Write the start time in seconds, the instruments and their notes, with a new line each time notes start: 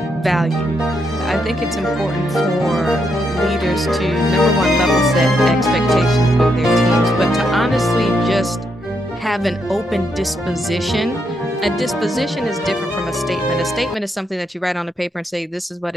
Already playing: french horn section A#3 G4, bassoon A#3, oboe G5
0.01 timpani D#3
0.09 timpani D#3
0.15 timpani D#3
0.24 double bass section D#2, timpani D#3, cello section D#3, violin section G5 A#5
0.33 timpani D#3
0.40 timpani D#3
0.51 double bass section D#2, cello section D#3, french horn section G3, viola section G4 A#4, violin section G4 G5, oboe D#5
0.67 viola section D#4 G4
0.79 bassoon A#3, french horn section A#3, viola section G4 A#4, violin section A#4 A#5, clarinet D#5, oboe G5, flute D#6
0.92 french horn section G#3, viola section D#4 G4, violin section G#4 G#5, oboe F5
1.06 french horn section G3, viola section A3 A4, violin section G4 G5, oboe D#5
1.19 viola section C4 C5
1.31 french horn section F3, bassoon A3, viola section A3 A4, violin section F4 F5, clarinet C5, oboe D5, flute F6
1.47 viola section C4 C5
1.56 double bass section D2, cello section D3, french horn section F3, viola section D4 F4, violin section F4 F5, oboe D5
1.72 viola section A#3 D4
1.83 french horn section D3, bassoon A#3, viola section D4 F4, violin section D4 D5, oboe A#4, clarinet A#4, flute F6
1.95 french horn section D#3, viola section A#3 D4, violin section D#4 D#5, oboe C5
2.08 french horn section F3, viola section D4 F4, violin section F4 F5, oboe D5
2.23 viola section A#3 D4
2.34 french horn section G3, bassoon A#3, viola section D4 F4, violin section G4 G5, clarinet A#4, oboe D#5, flute F6
2.48 french horn section F3, viola section A#3 D4, violin section F4 F5, oboe D5
2.59 double bass section D#2, timpani D#3, cello section D#3, french horn section G3, viola section G3 D#4, violin section G4 G5, oboe D#5
2.73 viola section A#3 G4
2.84 viola section G3 D#4, french horn section A#3, bassoon A#3, clarinet A#4, violin section A#4 A#5, oboe G5, flute D#6
2.98 french horn section G#3, viola section A#3 G4, violin section G#4 G#5, oboe F5
3.09 double bass section D2, cello section D3, french horn section G3, viola section G#3 G#4, violin section G4, oboe D#5
3.13 violin section G5
3.24 viola section A#3 A#4
3.35 french horn section F3, viola section G#3 G#4, bassoon G#3, violin section F4 F5, clarinet A#4, oboe D5, flute F6
3.48 viola section A#3 A#4
3.61 double bass section D#2, french horn section D#3, cello section D#3, viola section G3 G4, violin section D#4 D#5, oboe A#4
3.74 viola section A#3 A#4
3.86 french horn section C3, viola section G3 G4, bassoon G3, violin section C4 C5, oboe G#4, clarinet A#4, flute D#6
3.99 french horn section D3, viola section A#3 A#4, violin section D4 D5, oboe A#4
4.11 viola section G3 G4, french horn section A#3, violin section A#4 A#5, oboe G5
4.25 viola section A#3 A#4
4.37 viola section G3 G4, bassoon G3, clarinet A#4, flute D#6
4.50 viola section A#3 A#4
4.63 double bass section C2, cello section C3, viola section C4 D#4, french horn section D#4, violin section D#5 D#6, oboe C6
4.76 viola section G#3 C4
4.87 bassoon D#3, viola section C4 D#4, french horn section D4, clarinet G#4, violin section D5 D6, oboe A#5, flute D#6
5.01 viola section G#3 C4
5.10 french horn section C4, viola section C4 D#4, violin section C5 C6, oboe G#5
5.25 viola section G#3 C4
5.37 bassoon D#3, french horn section C4, viola section C4 D#4, clarinet G#4, violin section C5 C6, oboe G#5, flute D#6
5.51 viola section G#3 C4
5.62 double bass section B1, cello section B2, french horn section G#3, viola section B3 D#4, violin section G#4 G#5, oboe D#5
5.76 viola section G#3 B3
5.87 bassoon D#3, french horn section G3, viola section B3 D#4, violin section G4 G5, clarinet G#4, oboe D#5, flute D#6
6.00 french horn section G#3, viola section G#3 B3, violin section G#4 G#5, oboe F5
6.14 viola section B3 D#4
6.27 viola section G#3 B3
6.39 bassoon D#3, viola section B3 D#4, clarinet G#4, flute D#6
6.54 viola section G#3 B3
6.63 double bass section A#1, timpani A#2, cello section A#2, bassoon F3, french horn section F3, viola section A#3 D4, violin section F4 F5, clarinet A#4, oboe D5, flute D6
6.89 french horn section G#3, violin section G#4 G#5, oboe F5
7.02 french horn section G3, violin section G4 G5, oboe D#5
7.15 double bass section C2, cello section C3, bassoon D#3, french horn section F3, viola section G#3 D#4, violin section F4 F5, clarinet G#4, oboe D5, flute D#6
7.30 french horn section D#3, violin section D#4 D#5, oboe C5
7.42 violin section C4 C5, oboe G#4
7.46 french horn section C3
7.70 double bass section A#1, timpani A#2, cello section A#2, bassoon F3, french horn section F3, viola section A#3 D4, violin section F4 F5, clarinet A#4, oboe D5, flute D6
8.83 double bass section G1, cello section G2, bassoon G3, french horn section G3, clarinet A#3, oboe G4, viola section G4, flute G4, violin section A#4 G5
9.09 double bass section A#1, cello section A#2, bassoon A#3, french horn section A#3, clarinet D4, oboe A#4, viola section A#4, flute A#4, violin section A#5
9.22 cello section G#2, bassoon G#3, clarinet C4, flute G#4, oboe G#4, viola section G#4, violin section G#5
9.27 french horn section G#3
9.35 double bass section G1, cello section G2, bassoon G3, french horn section G3, clarinet A#3, flute G4, viola section G4, oboe G4, violin section C5 G5
9.61 double bass section F1, cello section F2, bassoon F3, french horn section F3, clarinet A3, flute F4, oboe F4, viola section F4, violin section F5
9.85 double bass section F1, cello section F2, bassoon F3, clarinet A#3, flute F4, oboe F4, viola section F4, violin section D5 F5
9.90 french horn section F3
10.11 double bass section D2, cello section D2, bassoon D3, clarinet F3, flute D4, viola section D4, oboe D4, violin section D5
10.16 french horn section D3
10.24 cello section D#2, bassoon D#3, french horn section D#3, clarinet G3, oboe D#4, flute D#4, viola section D#4, violin section D#5
10.36 double bass section F1, cello section F2, bassoon F3, french horn section F3, clarinet A#3, flute F4, viola section F4, oboe F4, violin section F5
10.62 double bass section G1, cello section G2, bassoon G3, french horn section G3, clarinet A#3, flute G4, viola section G4, oboe G4, violin section G5
10.74 cello section F2, french horn section F3, bassoon F3, clarinet G#3, flute F4, oboe F4, viola section F4, violin section F5
10.87 double bass section D#2, timpani D#3, cello section D#3, french horn section A#3 A#4, bassoon A#3, clarinet A#3, viola section G4, violin section A#4 G5, oboe D#5, flute A#5
11.02 cello section D#3
11.13 double bass section D#2, cello section D#3, bassoon A#3, clarinet D4, viola section A#4, oboe D#5, flute A#5, violin section A#5
11.27 cello section D#3, clarinet C4, viola section G#4, violin section G#5
11.38 double bass section D2, cello section D3, french horn section G#3 A#4, clarinet A#3, bassoon A#3, viola section G4, violin section D5 G5, oboe G#5, flute A#5
11.52 cello section D3
11.63 double bass section D2, cello section D3, clarinet G#3, bassoon A#3, viola section F4, violin section F5, oboe G#5, flute A#5
11.77 cello section D3
11.89 double bass section D#2, cello section D#3, clarinet G3, french horn section G3 A#4, bassoon A#3, viola section D#4, violin section D#5, oboe G5, flute A#5
12.02 cello section D#3
12.13 double bass section D#2, clarinet D#3, cello section D#3, bassoon A#3, viola section C4, violin section C5, oboe G5, flute A#5
12.28 cello section D#3, clarinet F3, viola section D4, violin section D5
12.38 double bass section D#2, cello section D#3, french horn section G3 A#4, bassoon A#3, clarinet D#4, viola section A#4, oboe G5, flute A#5, violin section A#5
12.54 cello section D#3
12.64 double bass section D#2, cello section D#3, bassoon A#3, clarinet F4, viola section D5, oboe G5, flute A#5, violin section D6
12.78 cello section D#3
12.88 double bass section C2, cello section C3, french horn section D#3 G#4, clarinet G#4, viola section D#5, oboe G#5, flute C6, violin section D#6
12.92 bassoon G#3
13.14 clarinet F4, viola section D5, violin section D6
13.39 double bass section C2, cello section C3, clarinet D#4, viola section C5, violin section D#5 C6
13.63 clarinet D#4, viola section C5, violin section C6
13.88 double bass section B1, cello section B2, clarinet B3, viola section G#4, oboe D#5, violin section F5 G#5, flute B5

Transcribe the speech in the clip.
valued. I think it's important for leaders to, number one, level set expectations with their teams, but to honestly just have an open disposition. A disposition is different from a statement. A statement is something that you write on a paper and say this is what